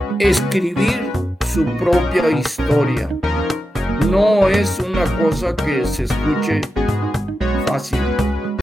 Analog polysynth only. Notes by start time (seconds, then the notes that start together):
Already playing: C#4 F#4 B4
0.24 G#3 C#4 F#4 B4
0.76 G#3 C#4 F#4 B4
1.41 D#4 B4
1.67 F#4 D#5
1.81 F4 C#5
1.92 F3 C#4 D#4 A#4
2.58 F3 C#4 D#4 A#4
3.23 F3 C#4 D#4 A#4
3.75 F#3 C#4 D#4 A#4
4.41 F#3 C#4 D#4 A#4
4.93 F#3 C#4 D#4 A#4
5.57 F#3 C#4 D#4 A#4
6.10 G#3 B3 F#4 A#4
6.76 G#3 B3 F#4 G#4
7.40 G#3 B3 F#4 C#5
7.92 G#3 C#4 F#4 B4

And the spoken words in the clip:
escribir su propia historia. No es una cosa que se escuche fácil,